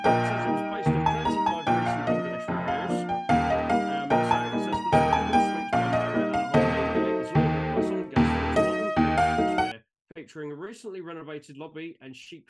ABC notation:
X:1
M:2/4
L:1/16
Q:1/4=74
K:Eb
V:1 name="Honky-tonk piano"
[Beg]4- [Beg] a b a | g f e3 f2 g | f e f2 [Beg] a2 b | [Beg] a g2 f e2 f |
[=Ace]8 | z2 e3 f2 _g |]
V:2 name="Honky-tonk piano" clef=bass
[B,,,B,,]2 [G,B,E]2 [E,,E,]2 [G,B,E]2 | [B,,,B,,]2 [F,B,D]2 [F,,,F,,]2 [F,B,D]2 | [E,,,E,,]2 [G,B,E]2 [B,,,B,,]2 [G,B,E]2 | [E,,,E,,]2 [G,B,E]2 [B,,,B,,]2 [G,B,E]2 |
[E,,,E,,]2 [_G,=A,E]2 [E,,E,]2 [G,A,E]2 | [E,,,E,,]2 [_G,=A,E]2 [E,,E,]2 [G,A,E]2 |]